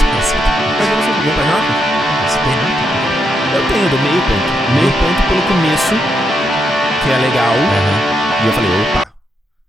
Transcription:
0.00 0.17 D3 medium
0.00 0.18 A3 medium
0.00 0.19 D4 medium
0.00 0.19 F#4 loud
0.18 0.36 D3 medium
0.18 0.38 A3 loud
0.18 0.38 D4 medium
0.18 0.38 F#4 loud
0.38 0.57 D3 medium
0.38 0.59 A3 medium
0.38 0.58 D4 medium
0.38 0.59 F#4 medium
0.58 0.78 D3 medium
0.58 0.79 A3 loud
0.58 0.79 D4 medium
0.58 0.79 F#4 loud
0.79 0.98 D3 medium
0.79 0.99 A3 medium
0.79 0.99 D4 medium
0.79 0.99 F#4 medium
0.99 1.18 D3 medium
0.99 1.20 A3 medium
0.99 1.20 D4 medium
0.99 1.20 F#4 loud
1.19 1.38 D3 medium
1.19 1.40 A3 medium
1.19 1.39 D4 medium
1.19 1.40 F#4 loud
1.39 1.60 D3 medium
1.39 1.61 A3 loud
1.39 1.61 D4 medium
1.39 1.62 F#4 loud
1.61 1.80 D3 medium
1.61 1.81 A3 medium
1.61 1.81 D4 loud
1.61 1.81 F#4 medium
1.81 2.00 D3 medium
1.81 2.01 A3 medium
1.81 2.01 D4 loud
1.81 2.02 F#4 loud
2.01 2.20 D3 medium
2.01 2.22 A3 medium
2.01 2.22 D4 medium
2.01 2.23 F#4 medium
2.22 2.41 D3 loud
2.22 2.42 A3 medium
2.22 2.42 D4 loud
2.22 2.43 F#4 loud
2.42 2.61 D3 medium
2.42 2.63 A3 medium
2.42 2.63 D4 medium
2.42 2.63 F#4 medium
2.63 2.82 D3 medium
2.63 2.84 A3 medium
2.63 2.83 D4 loud
2.63 2.83 F#4 loud
2.83 3.03 C3 medium
2.83 3.04 E3 medium
2.83 3.05 G3 medium
2.83 3.05 C4 loud
2.83 3.06 G4 medium
3.03 3.23 C3 loud
3.03 3.24 E3 loud
3.03 3.25 G3 loud
3.03 3.25 C4 medium
3.03 3.25 G4 loud
3.24 3.45 C3 medium
3.24 3.46 E3 loud
3.24 3.46 G3 medium
3.24 3.47 C4 medium
3.24 3.47 G4 loud
3.45 3.65 C3 medium
3.45 3.65 E3 medium
3.45 3.66 G3 medium
3.45 3.66 C4 loud
3.45 3.67 G4 medium
3.65 3.84 C3 medium
3.65 3.85 E3 medium
3.65 3.85 G3 medium
3.65 3.86 C4 medium
3.65 3.86 G4 loud
3.85 4.04 C3 medium
3.85 4.05 E3 loud
3.85 4.06 G3 loud
3.85 4.07 C4 loud
3.85 4.07 G4 loud
4.06 4.25 C3 medium
4.06 4.26 E3 medium
4.06 4.26 G3 medium
4.06 4.27 C4 medium
4.06 4.27 G4 medium
4.26 4.45 C3 medium
4.26 4.45 E3 medium
4.26 4.46 G3 loud
4.26 4.46 C4 loud
4.26 4.47 G4 loud
4.46 4.64 C3 medium
4.46 4.65 E3 medium
4.46 4.66 G3 medium
4.46 4.66 C4 medium
4.46 4.66 G4 medium
4.65 4.85 C3 loud
4.65 4.85 E3 medium
4.65 4.86 G3 medium
4.65 4.87 C4 loud
4.65 4.87 G4 loud
4.86 5.06 C3 medium
4.86 5.06 E3 medium
4.86 5.07 G3 medium
4.86 5.07 C4 loud
4.86 5.08 G4 loud
5.07 5.26 C3 medium
5.07 5.26 E3 medium
5.07 5.27 G3 loud
5.07 5.28 C4 loud
5.07 5.28 G4 loud
5.27 5.46 C3 medium
5.27 5.47 E3 medium
5.27 5.47 G3 medium
5.27 5.48 C4 medium
5.27 5.48 G4 medium
5.47 5.66 C3 medium
5.47 5.67 E3 loud
5.47 5.68 G3 loud
5.47 5.68 C4 medium
5.47 5.69 G4 loud
5.67 5.87 C3 medium
5.67 5.87 E3 medium
5.67 5.88 G3 medium
5.67 5.88 C4 medium
5.67 5.89 G4 medium
5.88 6.07 C3 medium
5.88 6.08 E3 medium
5.88 6.08 G3 medium
5.88 6.09 C4 medium
5.88 6.09 G4 medium
6.08 6.27 C3 medium
6.08 6.28 E3 medium
6.08 6.28 G3 medium
6.08 6.28 C4 medium
6.08 6.29 G4 medium
6.29 6.48 D3 medium
6.29 6.49 A3 loud
6.29 6.50 D4 medium
6.29 6.50 F#4 loud
6.49 6.69 D3 medium
6.49 6.69 A3 medium
6.49 6.70 D4 medium
6.49 6.70 F#4 loud
6.69 6.88 D3 medium
6.69 6.90 A3 loud
6.69 6.90 D4 loud
6.69 6.91 F#4 loud
6.90 7.08 D3 medium
6.90 7.10 A3 medium
6.90 7.10 D4 medium
6.90 7.10 F#4 loud
7.09 7.29 D3 medium
7.09 7.31 A3 medium
7.09 7.30 D4 medium
7.09 7.31 F#4 medium
7.30 7.49 D3 medium
7.30 7.51 A3 medium
7.30 7.51 D4 medium
7.30 7.52 F#4 medium
7.51 7.70 D3 medium
7.51 7.72 A3 loud
7.51 7.72 D4 medium
7.51 7.72 F#4 loud
7.71 7.90 D3 medium
7.71 7.91 A3 medium
7.71 7.91 D4 medium
7.71 7.92 F#4 medium
7.91 8.11 D3 medium
7.91 8.12 A3 medium
7.91 8.12 D4 loud
7.91 8.13 F#4 medium
8.12 8.30 D3 medium
8.12 8.31 A3 loud
8.12 8.31 D4 loud
8.12 8.32 F#4 loud
8.31 8.50 D3 loud
8.31 8.52 A3 medium
8.31 8.52 D4 loud
8.31 8.52 F#4 loud
8.51 8.71 D3 medium
8.51 8.72 A3 medium
8.51 8.72 D4 loud
8.51 8.72 F#4 loud
8.72 8.91 D3 medium
8.72 8.92 A3 medium
8.72 8.92 D4 loud
8.72 8.93 F#4 loud
8.92 9.04 D3 medium
8.92 9.04 A3 medium
8.92 9.04 D4 medium
8.92 9.04 F#4 medium

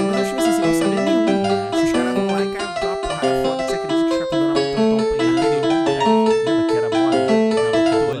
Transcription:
0.00 0.20 G3 soft
0.00 0.13 D5 medium
0.13 0.41 G4 soft
0.13 0.46 E5 medium
0.38 0.62 E4 medium
0.45 0.62 F5 medium
0.62 0.85 E3 medium
0.62 0.79 E5 loud
0.81 1.07 G3 soft
0.81 0.96 D5 medium
0.97 1.29 E5 medium
1.07 1.29 E4 soft
1.27 1.51 G3 medium
1.27 1.44 G5 loud
1.44 1.73 F5 medium
1.50 1.73 G4 soft
1.73 1.95 E4 medium
1.78 1.94 E5 medium
1.94 2.16 B2 medium
1.94 2.28 D5 loud
2.16 2.40 G3 medium
2.29 2.57 G5 loud
2.38 2.62 G4 medium
2.59 2.83 F4 medium
2.59 2.77 F5 loud
2.76 3.09 E5 medium
2.82 3.05 G4 soft
3.03 3.25 F4 soft
3.10 3.26 D5 medium
3.22 3.45 C3 medium
3.22 3.52 F5 loud
3.44 3.68 C4 soft
3.59 3.86 E5 medium
3.68 3.91 G4 soft
3.90 4.12 E4 medium
4.11 4.34 C5 medium
4.32 4.54 E4 medium
4.55 4.76 C#3 medium
4.55 5.11 C#5 loud
4.77 4.99 A3 medium
4.99 5.21 A4 medium
5.19 5.41 E4 medium
5.19 5.35 E5 loud
5.37 5.63 F5 medium
5.42 5.63 A4 medium
5.63 5.84 E4 medium
5.70 5.84 G5 medium
5.86 6.05 C#3 medium
5.86 6.00 A5 loud
6.01 6.31 A#5 medium
6.06 6.26 A3 medium
6.26 6.47 A4 medium
6.31 6.83 A5 loud
6.47 6.68 E4 medium
6.69 6.89 A4 medium
6.92 7.11 E4 medium
6.92 7.09 G5 medium
7.12 7.31 C3 medium
7.12 7.26 F5 loud
7.28 7.51 A3 medium
7.28 7.58 E5 medium
7.51 7.73 A4 medium
7.57 7.72 D5 medium
7.73 7.95 E4 medium
7.73 7.88 E5 loud
7.86 8.13 F5 medium
7.92 8.13 A4 soft

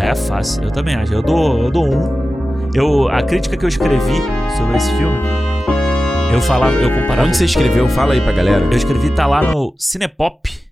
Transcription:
0.00 0.43 A#1 loud
0.00 0.72 A#2 medium
0.00 1.88 D#3 medium
0.00 3.76 A#3 medium
0.00 0.60 C#4 medium
0.00 1.90 C#4 medium
0.00 0.60 G#4 medium
0.00 1.90 G#4 medium
0.00 1.88 C5 medium
0.00 0.60 C5 medium
0.00 0.60 D#5 medium
0.50 0.72 G#1 medium
0.76 0.94 C2 medium
0.97 1.20 D#2 medium
1.24 1.42 C#2 medium
1.24 1.66 C#4 medium
1.24 1.66 G#4 medium
1.24 1.66 C5 medium
1.24 1.29 D5 medium
1.29 1.68 D#5 medium
1.44 1.67 D2 medium
1.71 1.89 C#2 medium
1.91 2.32 C2 medium
1.91 2.61 C3 medium
1.91 3.79 C3 soft
1.91 3.78 E3 medium
1.91 2.49 C#4 medium
1.91 3.79 C#4 soft
1.91 3.79 G4 medium
1.91 2.49 A#4 medium
1.91 2.49 C5 medium
1.91 2.49 E5 medium
2.39 2.79 C#2 medium
2.86 3.09 C2 medium
3.12 3.30 C2 medium
3.12 3.54 C#4 medium
3.12 3.54 A#4 medium
3.12 3.54 C5 medium
3.12 3.17 C#5 medium
3.18 3.57 E5 medium
3.33 3.56 G1 medium
3.60 3.77 F#1 medium
3.80 4.20 F1 loud
3.80 4.37 G#3 medium
3.80 4.27 C4 medium
3.80 4.37 D#4 medium
3.80 4.26 D#4 medium
3.80 4.37 F4 medium
3.80 4.04 G4 medium
3.80 4.37 G4 medium
3.80 4.37 C5 medium
4.06 4.27 A#4 loud
4.27 4.50 D#1 medium
4.27 4.73 C4 medium
4.27 4.73 D#4 medium
4.27 4.72 G#4 medium
4.54 4.71 G1 medium
4.73 5.14 C2 loud
4.73 5.31 G#3 medium
4.73 5.64 C4 medium
4.73 5.31 D#4 medium
4.73 5.21 D#4 medium
4.73 5.31 F4 medium
4.73 5.17 G#4 medium
4.73 5.31 D#5 medium
4.73 5.31 G5 medium
5.21 5.61 D2 medium
5.21 5.65 D#4 medium
5.21 5.65 G#4 medium
5.21 5.68 C5 loud
5.67 6.07 C#2 loud
5.67 6.36 C#3 medium
5.67 6.24 G#3 medium
5.67 6.24 C#4 medium
5.67 6.25 D#4 medium
5.67 6.24 F4 medium
5.67 6.57 F4 medium
5.67 6.57 G#4 medium
5.67 6.37 C#5 loud
5.67 6.24 C6 medium
6.14 6.36 D#2 loud
6.41 6.58 C2 medium
6.41 6.61 C5 loud
6.62 7.01 G#1 loud
6.62 7.18 G#3 medium
6.62 7.18 C#4 medium
6.62 7.18 D#4 medium
6.62 7.51 D#4 medium
6.62 7.18 F4 medium
6.62 7.08 F4 medium
6.62 7.18 G#4 medium
6.62 6.86 A#4 loud
6.87 7.08 G#4 medium
7.08 7.30 F1 loud
7.08 7.52 C4 medium
7.08 7.52 F4 medium
7.08 7.42 G#4 loud
7.34 7.52 D#2 loud
7.55 7.94 A#1 loud
7.55 8.24 A#2 medium
7.55 8.12 A#3 medium
7.55 8.12 C#4 medium
7.55 8.45 C#4 medium
7.55 8.12 D#4 medium
7.55 8.00 D#4 medium
7.55 8.12 G#4 medium
7.55 7.79 A#4 loud
7.55 7.61 B4 medium
7.61 8.14 C5 medium
7.81 8.01 G#4 loud
8.01 8.23 C2 loud
8.01 8.91 D#4 medium
8.01 8.48 G#4 medium
8.01 8.48 C5 loud
8.27 8.45 G#1 medium
8.47 8.87 F1 loud
8.47 9.05 A#3 medium
8.47 9.05 C#4 medium
8.47 9.05 D#4 medium
8.47 8.74 F4 medium
8.47 8.74 G#4 medium
8.47 9.05 G#4 medium
8.47 8.74 C#5 loud
8.47 9.05 C6 medium
8.75 9.38 F4 medium
8.75 9.38 G#4 medium
8.75 9.18 C#5 medium
8.94 9.34 C#2 loud
9.41 9.53 C2 loud
9.41 9.53 C3 medium
9.41 9.53 A#3 medium
9.41 9.53 C4 medium
9.41 9.53 E4 medium
9.41 9.53 G4 medium
9.41 9.53 A#4 loud
9.41 9.53 C5 medium

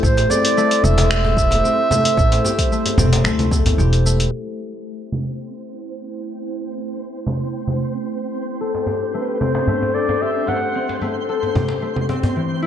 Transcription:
0.00 0.22 A1 medium
0.00 4.28 A3 medium
0.00 0.57 A3 medium
0.00 0.30 C4 loud
0.00 4.28 E4 medium
0.00 1.10 G4 medium
0.00 0.83 A4 medium
0.00 4.28 C5 medium
0.00 0.32 C5 loud
0.00 kick loud
0.04 shaker soft
0.17 closed hi-hat soft
0.17 djembe slap soft
0.17 shaker soft
0.30 1.63 C4 medium
0.30 0.85 D5 loud
0.30 djembe tone medium
0.30 shaker medium
0.45 closed hi-hat medium
0.45 shaker soft
0.57 1.37 A3 loud
0.57 shaker soft
0.71 closed hi-hat soft
0.71 shaker soft
0.84 1.58 E1 medium
0.84 2.17 A4 medium
0.84 3.78 E5 loud
0.84 low conga medium
0.84 shaker medium
0.98 closed hi-hat medium
0.98 djembe slap medium
0.98 shaker soft
1.11 2.45 G4 medium
1.11 finger snap medium
1.11 shaker soft
1.25 djembe tone medium
1.37 1.91 A3 medium
1.37 kick loud
1.37 shaker medium
1.51 closed hi-hat medium
1.51 djembe tone medium
1.51 shaker soft
1.64 2.98 C4 medium
1.64 shaker soft
1.91 2.71 A3 loud
1.91 djembe slap soft
1.91 djembe tone medium
1.91 low conga medium
1.91 shaker medium
2.05 closed hi-hat medium
2.05 shaker soft
2.17 2.36 A1 loud
2.17 3.52 A4 medium
2.17 kick loud
2.17 shaker soft
2.32 closed hi-hat soft
2.32 djembe slap medium
2.32 shaker soft
2.45 3.79 G4 medium
2.45 djembe tone medium
2.45 shaker medium
2.59 kick medium
2.59 closed hi-hat medium
2.59 shaker soft
2.72 3.25 A3 medium
2.72 shaker soft
2.86 closed hi-hat soft
2.86 djembe tone medium
2.86 shaker soft
2.98 3.17 E1 medium
2.98 5.99 C4 medium
2.98 low conga medium
2.98 djembe bass medium
2.98 shaker medium
3.13 closed hi-hat medium
3.13 djembe slap medium
3.13 shaker soft
3.24 3.77 D2 loud
3.24 4.05 A3 loud
3.24 finger snap medium
3.24 shaker soft
3.39 closed hi-hat soft
3.39 low conga medium
3.39 shaker soft
3.51 5.72 A4 medium
3.51 kick loud
3.51 djembe tone medium
3.51 shaker medium
3.66 closed hi-hat medium
3.66 djembe bass medium
3.66 shaker soft
3.78 4.26 E1 medium
3.78 6.14 G4 medium
3.78 shaker soft
3.93 closed hi-hat soft
3.93 shaker soft
4.06 7.39 A3 medium
4.06 shaker medium
4.20 closed hi-hat medium
4.20 shaker soft
4.32 12.66 A3 medium
4.32 12.66 C4 medium
4.32 8.56 E4 medium
4.32 12.66 C5 medium
5.12 low conga medium
7.27 low conga medium
7.68 low conga medium
8.60 12.66 D4 medium
8.60 9.94 A4 medium
8.74 djembe slap soft
8.86 10.21 G4 medium
8.86 djembe tone medium
9.14 9.68 A3 medium
9.14 9.42 B4 medium
9.40 10.75 C4 medium
9.40 9.96 C5 medium
9.40 low conga medium
9.55 djembe slap medium
9.67 10.48 A3 medium
9.67 djembe bass medium
9.82 djembe tone medium
9.94 11.29 A4 medium
9.94 10.23 D5 medium
10.09 djembe tone medium
10.22 11.55 G4 medium
10.22 10.50 E5 medium
10.47 11.01 A3 medium
10.47 11.02 F#5 medium
10.47 djembe slap soft
10.47 djembe tone medium
10.75 12.09 C4 medium
10.89 djembe slap soft
11.01 11.82 A3 medium
11.01 djembe tone medium
11.29 12.66 A4 medium
11.43 djembe tone soft
11.55 12.66 G4 medium
11.55 low conga medium
11.55 djembe bass medium
11.68 djembe slap medium
11.82 12.66 A3 medium
11.96 low conga medium
12.09 12.66 C4 loud
12.09 djembe tone medium
12.23 djembe bass medium
12.36 12.66 E3 medium
12.62 12.66 E4 medium

